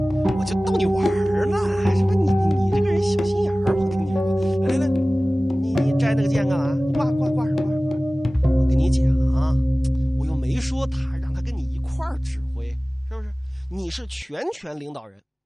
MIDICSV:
0, 0, Header, 1, 7, 480
1, 0, Start_track
1, 0, Tempo, 766284
1, 165, Time_signature, 4, 2, 24, 8
1, 648, Tempo, 818554
1, 1128, Tempo, 873362
1, 1608, Tempo, 934579
1, 2088, Tempo, 1005025
1, 2568, Tempo, 1086957
1, 3048, Tempo, 1183432
1, 3528, Tempo, 1298701
1, 4008, Tempo, 1363636
1, 6116, End_track
2, 0, Start_track
2, 0, Title_t, "Bronze metallophone"
2, 0, Program_c, 0, 11
2, 0, Note_on_c, 0, 75, 68
2, 144, Note_off_c, 0, 75, 0
2, 161, Note_on_c, 0, 79, 69
2, 384, Note_off_c, 0, 79, 0
2, 402, Note_on_c, 0, 79, 60
2, 630, Note_off_c, 0, 79, 0
2, 649, Note_on_c, 0, 80, 77
2, 869, Note_off_c, 0, 80, 0
2, 887, Note_on_c, 0, 80, 57
2, 1113, Note_off_c, 0, 80, 0
2, 1133, Note_on_c, 0, 79, 66
2, 1351, Note_off_c, 0, 79, 0
2, 1366, Note_on_c, 0, 79, 66
2, 1592, Note_off_c, 0, 79, 0
2, 1610, Note_on_c, 0, 80, 69
2, 1829, Note_off_c, 0, 80, 0
2, 1847, Note_on_c, 0, 80, 58
2, 2073, Note_off_c, 0, 80, 0
2, 2086, Note_on_c, 0, 79, 58
2, 2306, Note_off_c, 0, 79, 0
2, 2327, Note_on_c, 0, 79, 55
2, 2553, Note_off_c, 0, 79, 0
2, 2567, Note_on_c, 0, 72, 55
2, 2786, Note_off_c, 0, 72, 0
2, 2803, Note_on_c, 0, 72, 50
2, 3031, Note_off_c, 0, 72, 0
2, 3050, Note_on_c, 0, 73, 62
2, 3268, Note_off_c, 0, 73, 0
2, 3282, Note_on_c, 0, 73, 62
2, 3512, Note_off_c, 0, 73, 0
2, 3528, Note_on_c, 0, 75, 59
2, 3748, Note_off_c, 0, 75, 0
2, 3759, Note_on_c, 0, 75, 66
2, 3992, Note_off_c, 0, 75, 0
2, 4077, Note_on_c, 0, 72, 72
2, 5560, Note_off_c, 0, 72, 0
2, 6116, End_track
3, 0, Start_track
3, 0, Title_t, "Kettle gongs"
3, 0, Program_c, 1, 14
3, 166, Note_on_c, 1, 80, 61
3, 406, Note_on_c, 1, 79, 65
3, 432, Note_off_c, 1, 80, 0
3, 646, Note_on_c, 1, 80, 77
3, 677, Note_off_c, 1, 79, 0
3, 912, Note_off_c, 1, 80, 0
3, 1128, Note_on_c, 1, 80, 58
3, 1360, Note_on_c, 1, 79, 69
3, 1392, Note_off_c, 1, 80, 0
3, 1607, Note_on_c, 1, 80, 58
3, 1634, Note_off_c, 1, 79, 0
3, 1872, Note_off_c, 1, 80, 0
3, 2088, Note_on_c, 1, 72, 52
3, 2324, Note_on_c, 1, 73, 69
3, 2353, Note_off_c, 1, 72, 0
3, 2569, Note_on_c, 1, 72, 71
3, 2597, Note_off_c, 1, 73, 0
3, 2835, Note_off_c, 1, 72, 0
3, 3051, Note_on_c, 1, 75, 59
3, 3288, Note_on_c, 1, 72, 72
3, 3317, Note_off_c, 1, 75, 0
3, 3533, Note_on_c, 1, 75, 69
3, 3562, Note_off_c, 1, 72, 0
3, 3799, Note_off_c, 1, 75, 0
3, 4083, Note_on_c, 1, 72, 53
3, 5567, Note_off_c, 1, 72, 0
3, 6116, End_track
4, 0, Start_track
4, 0, Title_t, "Bronze metallophone"
4, 0, Program_c, 2, 11
4, 0, Note_on_c, 2, 63, 76
4, 161, Note_off_c, 2, 63, 0
4, 162, Note_on_c, 2, 67, 96
4, 647, Note_off_c, 2, 67, 0
4, 647, Note_on_c, 2, 68, 88
4, 1127, Note_on_c, 2, 67, 86
4, 1128, Note_off_c, 2, 68, 0
4, 1603, Note_on_c, 2, 68, 93
4, 1608, Note_off_c, 2, 67, 0
4, 2086, Note_off_c, 2, 68, 0
4, 2099, Note_on_c, 2, 67, 99
4, 2573, Note_off_c, 2, 67, 0
4, 2577, Note_on_c, 2, 60, 92
4, 3053, Note_off_c, 2, 60, 0
4, 3056, Note_on_c, 2, 61, 90
4, 3529, Note_on_c, 2, 63, 86
4, 3532, Note_off_c, 2, 61, 0
4, 4009, Note_off_c, 2, 63, 0
4, 4084, Note_on_c, 2, 60, 68
4, 5567, Note_off_c, 2, 60, 0
4, 6116, End_track
5, 0, Start_track
5, 0, Title_t, "Kettle gongs"
5, 0, Program_c, 3, 14
5, 0, Note_on_c, 3, 43, 65
5, 160, Note_on_c, 3, 67, 78
5, 621, Note_off_c, 3, 43, 0
5, 645, Note_on_c, 3, 61, 43
5, 692, Note_off_c, 3, 61, 0
5, 1124, Note_on_c, 3, 43, 67
5, 1585, Note_off_c, 3, 67, 0
5, 1609, Note_on_c, 3, 61, 49
5, 1650, Note_off_c, 3, 61, 0
5, 2093, Note_on_c, 3, 67, 64
5, 2547, Note_off_c, 3, 43, 0
5, 2571, Note_on_c, 3, 61, 43
5, 2606, Note_off_c, 3, 61, 0
5, 3049, Note_on_c, 3, 48, 72
5, 3515, Note_off_c, 3, 67, 0
5, 3531, Note_on_c, 3, 61, 50
5, 3561, Note_off_c, 3, 61, 0
5, 4047, Note_on_c, 3, 36, 90
5, 4475, Note_off_c, 3, 48, 0
5, 5531, Note_off_c, 3, 36, 0
5, 6116, End_track
6, 0, Start_track
6, 0, Title_t, "Bronze metallophone"
6, 0, Program_c, 4, 11
6, 0, Note_on_c, 4, 48, 75
6, 155, Note_on_c, 4, 55, 71
6, 157, Note_off_c, 4, 48, 0
6, 1120, Note_off_c, 4, 55, 0
6, 1127, Note_on_c, 4, 55, 74
6, 2088, Note_off_c, 4, 55, 0
6, 2096, Note_on_c, 4, 55, 62
6, 3046, Note_on_c, 4, 49, 65
6, 3052, Note_off_c, 4, 55, 0
6, 4008, Note_off_c, 4, 49, 0
6, 4081, Note_on_c, 4, 48, 76
6, 5565, Note_off_c, 4, 48, 0
6, 6116, End_track
7, 0, Start_track
7, 0, Title_t, "Kendang"
7, 66, Note_on_c, 9, 62, 23
7, 128, Note_off_c, 9, 62, 0
7, 180, Note_on_c, 9, 63, 44
7, 180, Note_on_c, 9, 64, 73
7, 243, Note_off_c, 9, 63, 0
7, 243, Note_off_c, 9, 64, 0
7, 303, Note_on_c, 9, 62, 23
7, 366, Note_off_c, 9, 62, 0
7, 542, Note_on_c, 9, 62, 24
7, 605, Note_off_c, 9, 62, 0
7, 661, Note_on_c, 9, 63, 63
7, 720, Note_off_c, 9, 63, 0
7, 780, Note_on_c, 9, 62, 27
7, 839, Note_off_c, 9, 62, 0
7, 1013, Note_on_c, 9, 62, 22
7, 1072, Note_off_c, 9, 62, 0
7, 1135, Note_on_c, 9, 63, 57
7, 1190, Note_off_c, 9, 63, 0
7, 1255, Note_on_c, 9, 62, 22
7, 1310, Note_off_c, 9, 62, 0
7, 1367, Note_on_c, 9, 64, 62
7, 1422, Note_off_c, 9, 64, 0
7, 1488, Note_on_c, 9, 62, 27
7, 1543, Note_off_c, 9, 62, 0
7, 1610, Note_on_c, 9, 64, 61
7, 1661, Note_off_c, 9, 64, 0
7, 1730, Note_on_c, 9, 62, 24
7, 1781, Note_off_c, 9, 62, 0
7, 1845, Note_on_c, 9, 63, 62
7, 1896, Note_off_c, 9, 63, 0
7, 2092, Note_on_c, 9, 63, 51
7, 2092, Note_on_c, 9, 64, 68
7, 2140, Note_off_c, 9, 63, 0
7, 2140, Note_off_c, 9, 64, 0
7, 2207, Note_on_c, 9, 62, 25
7, 2255, Note_off_c, 9, 62, 0
7, 2452, Note_on_c, 9, 62, 23
7, 2500, Note_off_c, 9, 62, 0
7, 2580, Note_on_c, 9, 63, 57
7, 2624, Note_off_c, 9, 63, 0
7, 2696, Note_on_c, 9, 62, 27
7, 2740, Note_off_c, 9, 62, 0
7, 2936, Note_on_c, 9, 62, 25
7, 2980, Note_off_c, 9, 62, 0
7, 3057, Note_on_c, 9, 63, 55
7, 3097, Note_off_c, 9, 63, 0
7, 3176, Note_on_c, 9, 62, 22
7, 3217, Note_off_c, 9, 62, 0
7, 3290, Note_on_c, 9, 64, 70
7, 3331, Note_off_c, 9, 64, 0
7, 3412, Note_on_c, 9, 62, 22
7, 3453, Note_off_c, 9, 62, 0
7, 3532, Note_on_c, 9, 64, 65
7, 3569, Note_off_c, 9, 64, 0
7, 3648, Note_on_c, 9, 62, 26
7, 3685, Note_off_c, 9, 62, 0
7, 3765, Note_on_c, 9, 63, 47
7, 3802, Note_off_c, 9, 63, 0
7, 3889, Note_on_c, 9, 62, 24
7, 3926, Note_off_c, 9, 62, 0
7, 4013, Note_on_c, 9, 64, 81
7, 4048, Note_off_c, 9, 64, 0
7, 6116, End_track
0, 0, End_of_file